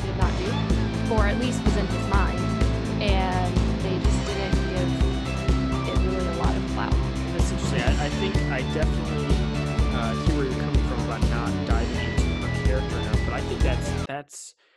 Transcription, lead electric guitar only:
0.46 0.95 A5 loud
0.96 1.19 G5 medium
1.20 1.44 G5 medium
1.45 1.93 F#5 medium
1.93 2.15 E5 medium
2.16 2.60 E5 medium
4.28 4.77 G5 loud
4.78 5.00 F#5 medium
5.01 5.25 F#5 medium
5.26 5.74 E5 loud
5.75 5.96 D5 medium
5.97 6.42 E5 medium
8.13 8.37 A5 medium
8.35 8.60 B5 loud
8.59 8.82 A5 medium
8.82 9.07 F#5 loud
9.08 9.32 E5 medium
9.31 9.56 F#5 medium
9.55 9.79 E5 medium
9.81 10.24 D5 medium
11.98 12.20 B5 loud
12.20 12.43 D6 loud
12.45 12.68 B5 loud
12.70 12.91 G#5 medium
12.91 13.15 A5 medium
13.16 13.39 B5 medium
13.38 13.59 F#5 medium
13.59 14.05 G#5 medium

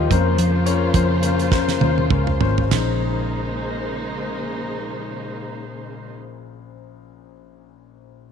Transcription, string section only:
0.00 2.69 F3 medium
0.00 2.69 A#3 medium
0.10 2.70 C#3 medium
0.10 2.69 F4 medium
0.10 2.69 C5 medium
2.71 6.15 C#3 medium
2.71 6.14 G#3 medium
2.71 6.14 A#3 soft
2.71 6.15 D#4 medium
2.71 6.15 C5 soft

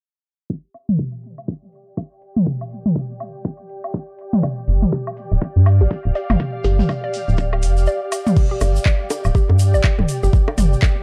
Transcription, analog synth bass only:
4.68 4.85 G1 medium
5.32 5.38 D1 loud
5.56 5.82 G2 medium
5.81 5.87 G1 medium
6.05 6.12 D1 loud
6.30 6.36 G1 loud
6.64 6.82 G1 medium
7.28 7.64 D1 medium
7.63 7.87 F1 loud
8.61 8.79 G1 medium
9.25 9.31 D1 loud
9.49 9.76 G2 medium
9.74 9.81 G1 medium
9.99 10.05 D1 loud
10.23 10.30 G1 loud
10.58 10.75 G1 loud

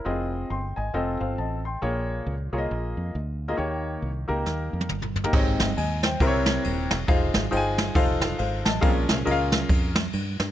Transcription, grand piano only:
0.00 0.31 E4 soft
0.00 0.30 A#4 medium
0.05 0.55 C4 medium
0.05 0.55 F4 medium
0.05 0.56 G#4 medium
0.05 0.50 D#5 medium
0.50 0.76 G5 soft
0.50 0.75 C6 medium
0.76 0.93 D#5 soft
0.76 1.18 G#5 medium
0.94 1.59 C4 medium
0.94 1.59 F4 medium
0.94 1.59 A4 medium
0.94 1.21 D#5 medium
1.20 1.37 C5 soft
1.20 1.37 F5 medium
1.38 1.64 D#5 medium
1.38 1.63 A5 medium
1.65 2.07 G5 soft
1.65 2.07 C6 medium
1.82 2.49 A#2 medium
1.82 2.32 A#3 medium
1.82 2.32 F4 medium
1.82 2.32 G#4 medium
1.82 2.32 C#5 medium
2.53 3.13 A#3 medium
2.53 3.14 F4 medium
2.53 3.13 G#4 medium
2.53 2.57 C#5 medium
2.58 3.16 D#5 medium
3.48 3.55 A#3 medium
3.48 3.55 F4 medium
3.48 3.55 G#4 medium
3.48 3.55 D#5 medium
3.57 4.24 D#3 medium
3.57 4.07 A#3 medium
3.57 4.07 D#4 medium
3.57 4.08 G4 medium
3.57 4.08 C#5 medium
4.28 4.89 A#3 medium
4.28 4.89 D#4 medium
4.28 4.89 G4 medium
4.28 4.89 A#4 medium
5.24 5.31 A#3 medium
5.24 5.31 D#4 medium
5.24 5.31 G4 medium
5.24 5.31 A#4 medium
5.33 6.00 G#2 medium
5.33 5.68 C4 medium
5.33 5.68 D#4 medium
5.33 5.68 G4 medium
5.33 5.68 G#4 medium
5.33 5.40 C#5 medium
5.39 5.71 D#5 loud
5.77 6.03 D#5 medium
5.77 6.02 G#5 medium
6.04 6.20 C5 medium
6.04 6.45 G5 medium
6.21 6.88 C3 medium
6.21 6.95 C4 medium
6.21 6.95 E4 medium
6.21 6.95 G4 medium
6.21 6.95 A#4 medium
6.21 6.28 C5 medium
6.27 6.98 C#5 loud
7.07 7.43 D#4 medium
7.07 7.43 F4 medium
7.07 7.43 G#4 medium
7.07 7.43 C5 medium
7.07 7.43 F5 medium
7.51 7.93 D#4 medium
7.51 7.94 F4 medium
7.51 7.95 G#4 medium
7.51 7.94 C5 medium
7.51 7.58 G5 medium
7.57 7.98 G#5 loud
7.95 8.69 D#4 loud
7.95 8.69 F4 medium
7.95 8.69 A4 medium
7.95 8.38 C5 medium
7.95 8.37 F5 loud
8.38 8.64 C5 medium
8.38 8.64 F5 medium
8.65 9.07 D#5 medium
8.65 9.07 A5 medium
8.81 9.48 A#2 medium
8.81 8.88 C4 medium
8.81 9.17 F4 medium
8.81 9.17 G#4 medium
8.81 9.17 A#4 medium
8.81 9.17 F5 loud
8.86 9.19 C#4 medium
9.25 9.95 C#4 medium
9.25 9.95 F4 medium
9.25 9.95 G#4 medium
9.25 9.95 A#4 medium
9.25 9.33 D#5 medium
9.31 9.98 F5 loud

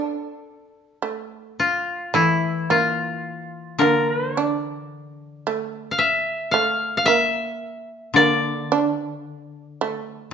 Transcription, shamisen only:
0.00 1.03 D4 medium
1.02 2.13 A3 soft
2.14 2.70 A3 soft
2.70 3.80 A#3 medium
3.81 4.36 A#3 soft
4.37 5.46 D4 medium
5.47 6.53 A3 medium
6.54 7.07 A3 medium
7.08 8.16 A#3 medium
8.18 8.71 A#3 medium
8.72 9.80 D4 medium
9.81 10.33 A3 medium

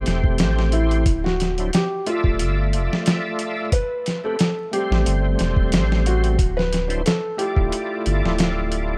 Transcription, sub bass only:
0.07 0.42 E1 medium
0.40 1.08 A1 medium
1.06 1.70 D1 medium
2.25 2.41 D1 medium
2.40 2.75 G1 loud
2.73 2.89 F1 medium
4.91 5.04 A1 loud
5.07 5.36 G1 loud
5.40 5.75 E1 medium
5.74 6.37 A1 medium
6.39 7.03 D1 medium
7.57 7.70 D1 loud
8.06 8.22 G1 loud
8.24 8.97 D1 medium

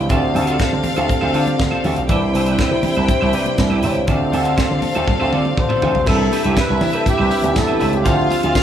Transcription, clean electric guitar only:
0.09 0.30 C4 medium
0.09 0.22 F4 medium
0.09 0.21 A4 medium
0.09 0.21 E5 loud
0.22 muted clean electric guitar stroke soft
0.34 0.47 C4 medium
0.34 0.47 F4 medium
0.34 0.47 A4 medium
0.34 0.46 E5 medium
0.47 0.58 C4 medium
0.47 0.59 F4 medium
0.47 0.59 A4 medium
0.47 0.60 E5 medium
0.59 0.80 C4 medium
0.59 0.72 F4 medium
0.59 0.71 A4 medium
0.59 0.70 E5 medium
0.72 muted clean electric guitar stroke soft
0.84 muted clean electric guitar stroke soft
0.97 1.07 C4 medium
0.97 1.08 F4 medium
0.97 1.09 A4 medium
0.97 1.09 E5 medium
1.09 muted clean electric guitar stroke medium
1.21 1.32 C4 medium
1.21 1.34 F4 medium
1.21 1.34 A4 medium
1.21 1.35 E5 medium
1.34 1.50 C4 medium
1.34 1.46 F4 medium
1.34 1.46 A4 medium
1.34 1.45 E5 medium
1.46 muted clean electric guitar stroke soft
1.59 muted clean electric guitar stroke soft
1.71 1.83 C4 medium
1.71 1.84 F4 medium
1.71 1.84 A4 medium
1.71 1.85 E5 medium
1.84 2.00 C4 medium
1.84 1.96 F4 medium
1.84 1.96 A4 medium
1.84 1.95 E5 medium
1.96 muted clean electric guitar stroke soft
2.09 2.29 E4 loud
2.09 2.22 G4 medium
2.09 2.22 B4 medium
2.09 2.21 E5 loud
2.22 muted clean electric guitar stroke soft
2.34 2.48 E4 medium
2.34 2.47 G4 medium
2.34 2.47 B4 medium
2.34 2.46 E5 medium
2.47 2.58 E4 medium
2.47 2.59 G4 medium
2.47 2.59 B4 medium
2.47 2.60 E5 medium
2.59 2.79 E4 medium
2.59 2.72 G4 medium
2.59 2.71 B4 medium
2.59 2.70 E5 medium
2.72 muted clean electric guitar stroke soft
2.84 muted clean electric guitar stroke soft
2.97 3.07 E4 soft
2.97 3.08 G4 medium
2.97 3.08 B4 medium
2.97 3.08 E5 medium
3.08 muted clean electric guitar stroke soft
3.21 3.32 E4 medium
3.21 3.33 G4 medium
3.21 3.33 B4 medium
3.21 3.34 E5 medium
3.33 3.50 E4 medium
3.33 3.46 G4 medium
3.33 3.46 B4 medium
3.33 3.45 E5 medium
3.46 muted clean electric guitar stroke soft
3.58 muted clean electric guitar stroke soft
3.70 3.81 E4 soft
3.70 3.82 G4 medium
3.70 3.82 B4 medium
3.70 3.83 E5 medium
3.82 4.03 E4 medium
3.82 3.95 G4 medium
3.82 3.95 B4 medium
3.82 3.94 E5 medium
3.95 muted clean electric guitar stroke soft
4.07 4.27 C4 medium
4.07 4.19 F4 medium
4.07 4.19 A4 medium
4.07 4.18 E5 medium
4.19 muted clean electric guitar stroke soft
4.32 4.45 C4 medium
4.32 4.44 F4 medium
4.32 4.44 A4 medium
4.32 4.43 E5 medium
4.44 4.55 C4 soft
4.44 4.56 F4 medium
4.44 4.56 A4 medium
4.44 4.57 E5 medium
4.56 4.77 C4 medium
4.56 4.69 F4 medium
4.56 4.69 A4 medium
4.56 4.68 E5 medium
4.69 muted clean electric guitar stroke soft
4.82 muted clean electric guitar stroke soft
4.95 5.06 C4 medium
4.95 5.06 F4 medium
4.95 5.07 A4 medium
4.95 5.07 E5 medium
5.07 muted clean electric guitar stroke soft
5.20 5.31 C4 medium
5.20 5.32 F4 medium
5.20 5.32 A4 medium
5.20 5.33 E5 medium
5.32 5.49 C4 medium
5.32 5.45 F4 medium
5.32 5.45 A4 medium
5.32 5.44 E5 medium
5.45 muted clean electric guitar stroke soft
5.57 muted clean electric guitar stroke soft
5.69 5.80 C4 medium
5.69 5.81 F4 soft
5.69 5.82 A4 medium
5.69 5.82 E5 medium
5.82 6.02 C4 medium
5.82 5.94 F4 medium
5.82 5.94 A4 medium
5.82 5.93 E5 medium
5.94 muted clean electric guitar stroke soft
6.06 6.26 E4 medium
6.06 6.19 G4 medium
6.06 6.19 B4 medium
6.06 6.18 E5 loud
6.19 muted clean electric guitar stroke soft
6.31 6.45 E4 medium
6.31 6.45 G4 medium
6.31 6.44 B4 medium
6.31 6.43 E5 medium
6.44 6.55 E4 medium
6.44 6.56 G4 medium
6.44 6.56 B4 medium
6.44 6.57 E5 medium
6.56 6.76 E4 medium
6.56 6.69 G4 medium
6.56 6.69 B4 medium
6.56 6.68 E5 medium
6.69 muted clean electric guitar stroke soft
6.81 muted clean electric guitar stroke soft
6.93 7.05 E4 medium
6.93 7.05 G4 medium
6.93 7.06 B4 medium
6.93 7.06 E5 medium
7.06 muted clean electric guitar stroke soft
7.18 7.29 E4 medium
7.18 7.30 G4 medium
7.18 7.30 B4 medium
7.18 7.31 E5 medium
7.30 7.47 E4 medium
7.30 7.43 G4 medium
7.30 7.42 B4 medium
7.30 7.41 E5 medium
7.43 muted clean electric guitar stroke soft
7.55 muted clean electric guitar stroke medium
7.67 7.78 E4 soft
7.67 7.79 G4 soft
7.67 7.79 B4 medium
7.67 7.80 E5 medium
7.80 8.00 E4 medium
7.80 7.93 G4 medium
7.80 7.92 B4 medium
7.80 7.91 E5 medium
7.92 muted clean electric guitar stroke soft
8.04 8.25 F4 medium
8.04 8.17 A4 loud
8.04 8.17 C5 medium
8.04 8.16 F5 medium
8.17 muted clean electric guitar stroke soft
8.30 8.43 F4 medium
8.30 8.42 A4 medium
8.30 8.42 C5 medium
8.30 8.41 F5 medium
8.42 8.53 F4 soft
8.42 8.54 A4 soft
8.42 8.55 C5 medium
8.42 8.55 F5 medium
8.54 8.62 F4 medium
8.54 8.62 A4 medium
8.54 8.62 C5 medium
8.54 8.62 F5 loud

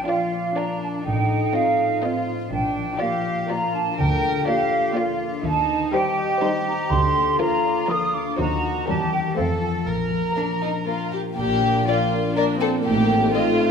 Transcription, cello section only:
0.07 0.55 F4 soft
0.56 1.04 D4 soft
1.05 2.03 D#4 soft
2.03 2.52 F4 soft
2.52 3.00 D4 soft
3.00 3.49 G4 soft
3.49 3.98 F4 soft
3.98 4.46 A#4 medium
4.47 4.94 G4 medium
4.96 5.44 F4 soft
5.44 5.93 D#4 medium
5.93 7.40 G4 medium
7.40 8.36 F4 medium
8.38 8.86 F#4 medium
8.87 9.36 G4 soft
9.36 9.85 A4 medium
9.87 11.13 A#4 soft
11.38 11.79 A#2 soft
12.86 13.26 A2 medium

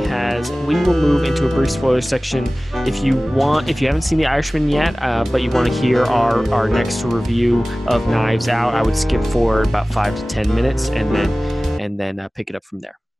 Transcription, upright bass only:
0.05 0.81 D2 medium
0.85 1.62 C2 medium
1.65 2.42 G1 medium
2.46 3.22 E1 medium
3.26 4.02 G1 medium
4.06 4.82 F1 medium
4.86 5.62 C2 medium
5.66 6.42 A1 medium
6.45 7.21 G#1 medium
7.25 7.87 G1 medium
7.91 8.04 G#1 medium
8.05 8.81 A#1 medium
8.85 9.61 F1 medium
9.64 10.14 A1 medium
10.18 10.30 C#2 medium
10.31 10.44 G#1 medium
10.44 11.20 A#1 medium
11.25 11.62 F1 medium
11.64 11.79 D#2 medium

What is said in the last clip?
has. We will move into a brief spoiler section. If you want, if you haven't seen the Irishman yet, uh, but you want to hear our our next review of Knives Out, I would skip forward about five to ten minutes and then and then uh, pick it up from there.